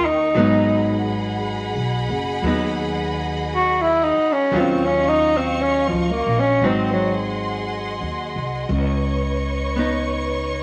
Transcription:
Already playing: D#3 A#3 C#4 G4 A#4 D#5 G5 C#6
0.00 D#2
0.05 D#4
0.35 G#1 F#3 B3 G#4 D#5 F#5 B5
0.39 D#4
1.75 B1
2.09 F#1
2.42 D#2 F#3 B3
2.47 D#4
3.55 F#4
3.82 E4
4.04 D#4
4.17 muted upright bass stroke
4.32 C#4
4.52 D#2 D#3 F#3 C#4 F5 C#6
4.56 C4 F4
4.86 C#4
5.09 D#4
5.37 C4
5.62 C#4
5.88 C#2 F3
6.11 A#3
6.27 A#1
6.40 C#4
6.61 G#1 F#3 C4 D#4 G#4 F#5 C6
6.67 C4
6.93 F#3
8.01 D#2
8.36 C2
8.69 C#2 B4 C#5 C#6
9.76 B3 D#4

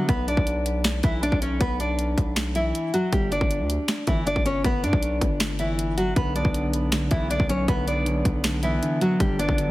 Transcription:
0.09 B1 B3 B4, kick, closed hi-hat
0.28 D4 D5, closed hi-hat
0.37 B1, kick
0.47 closed hi-hat
0.66 closed hi-hat
0.84 finger snap, snare, closed hi-hat
1.03 B1 E3 E4, kick, closed hi-hat
1.23 D4 D5, closed hi-hat
1.32 B1, kick
1.42 C#4 C#5, closed hi-hat
1.61 B1 B3 B4, kick, closed hi-hat
1.80 D4 D5, closed hi-hat
1.99 closed hi-hat
2.18 B1, kick, closed hi-hat
2.36 finger snap, snare, closed hi-hat
2.55 E3 E4, closed hi-hat
2.75 closed hi-hat
2.94 F#3 F#4, closed hi-hat
3.13 G1 G3 G4, kick, closed hi-hat
3.32 D4 D5, closed hi-hat
3.41 G1, kick
3.51 closed hi-hat
3.60 D2
3.70 closed hi-hat
3.88 finger snap, snare, closed hi-hat
4.07 G1 E3 E4, kick, closed hi-hat
4.26 D4 D5, closed hi-hat
4.36 G1, kick
4.45 C#4 C#5, closed hi-hat
4.64 G1 B3 B4, kick, closed hi-hat
4.83 G2 D4 D5, closed hi-hat
4.93 B1, kick
5.03 closed hi-hat
5.21 G1, kick, closed hi-hat
5.40 finger snap, snare, closed hi-hat
5.59 E3 E4, closed hi-hat
5.79 closed hi-hat
5.97 F#3 F#4, closed hi-hat
6.16 B1 D3 B3 B4, kick, closed hi-hat
6.35 B3 D4 D5, closed hi-hat
6.45 B1, kick
6.54 D3, closed hi-hat
6.73 closed hi-hat
6.92 D3, finger snap, snare, closed hi-hat
7.11 B1 E3 B3 E4, kick, closed hi-hat
7.30 D3 D4 D5, closed hi-hat
7.40 B1, kick
7.49 F#3 C#4 C#5, closed hi-hat
7.68 B1 D3 B3 B4, kick, closed hi-hat
7.87 B3 D4 D5, closed hi-hat
8.05 D3, closed hi-hat
8.25 B1, kick, closed hi-hat
8.44 D3, finger snap, snare, closed hi-hat
8.63 E3 B3 E4, closed hi-hat
8.82 D3, closed hi-hat
9.01 F#3 F#4, closed hi-hat
9.20 G1 D3 G3 G4, kick, closed hi-hat
9.39 B3 D4 D5, closed hi-hat
9.49 G1, kick
9.58 D3, closed hi-hat

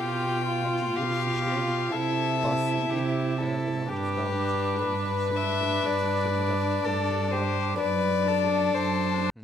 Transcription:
Already playing: G4
0.00 B2 F4 G5
0.46 F4
0.95 B2 G4 F5
1.45 F4
1.92 C3 E4 A4 E5
2.41 E4
2.90 C3 G4
3.38 E4 A4
3.88 G2 D4 G4 B4
4.39 D4
4.86 G2 B4
5.36 D4 E5
5.85 G2 D5
6.35 D4
6.84 G2 A4
7.31 D4 G4 C5
7.79 F#2 B4 D5
8.26 D4 A4
8.74 F#2 C5
9.22 D4

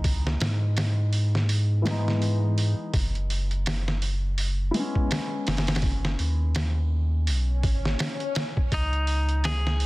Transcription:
Already playing: C#2 E3 G#3 B3 D#4
0.04 kick, open hi-hat
0.27 snare
0.40 G#2, snare, open hi-hat
0.77 snare, open hi-hat
1.13 open hi-hat
1.35 snare
1.49 open hi-hat
1.82 E3 G#3, open hi-hat
1.87 B3 D#4, snare
2.08 snare
2.22 open hi-hat
2.58 open hi-hat
2.94 F#1, kick, open hi-hat
3.15 closed hi-hat
3.30 open hi-hat
3.51 closed hi-hat
3.66 snare, open hi-hat
3.88 snare
4.02 open hi-hat
4.38 open hi-hat
4.71 G#3 E4, open hi-hat
4.77 B3 C#4
4.95 kick
5.11 snare, open hi-hat
5.47 F#1, snare, open hi-hat
5.57 snare, open hi-hat
5.67 snare, open hi-hat
5.75 snare, open hi-hat
5.82 kick, open hi-hat
6.05 snare
6.19 D#2, open hi-hat
6.55 snare, open hi-hat
7.27 B1, open hi-hat, swell
7.63 G#1, kick, open hi-hat
7.85 snare
7.99 snare, open hi-hat
8.20 closed hi-hat
8.35 snare, open hi-hat
8.57 kick
8.72 C#2 D#4, kick, open hi-hat
8.93 closed hi-hat
9.07 open hi-hat
9.29 closed hi-hat
9.44 G#4, snare, open hi-hat
9.67 snare
9.80 open hi-hat

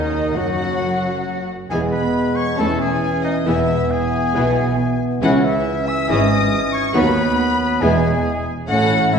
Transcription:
Already playing: D#2 D#3 D#4 D#5
0.35 F#1 F#2 F#3 F#4 F#5
1.70 E1 E2 E3 G#3 B3 G#4 G#5
1.92 B4 B5
2.35 C#5 C#6
2.56 E1 E2 E3 A3 C#4 E4 A4 A5
2.79 G#4 G#5
3.23 D#4 D#5
3.45 E1 E2 E3 B3 E4 G#4 E5
3.91 G#4 G#5
4.34 B1 B2 E3 B3 E4 G#4
5.21 C#2 E3 C#4 E4 F#4 G#4 F#5
5.44 E4 E5
5.88 E5 E6
6.07 G#1 G#2 E3 C#4 E4 G#4 D#5 D#6
6.72 C#5 C#6
6.93 D#2 D#3 F#3 B3 F#4 B4 B5
7.81 E1 E2 G#3 B3 E4 G#4 B4 G#5
8.67 A1 A2 A3 C#4 E4 F#4 A4 F#5
8.71 C#4
9.12 G#1 G#2 A3 C#4 E4 A4 E5

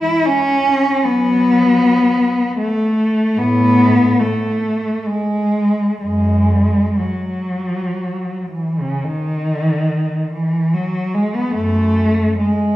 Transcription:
Already playing: E4
0.26 C#4
1.04 F#3 B3
2.59 A3
3.38 A2 B3
4.20 A3
5.07 G#3
6.03 F#2 G#3
6.99 F#3
8.50 E3
8.80 C#3
9.04 D#3
10.34 E3
10.74 F#3
11.14 G#3
11.36 B3
11.55 F#2 A3
12.39 G#3

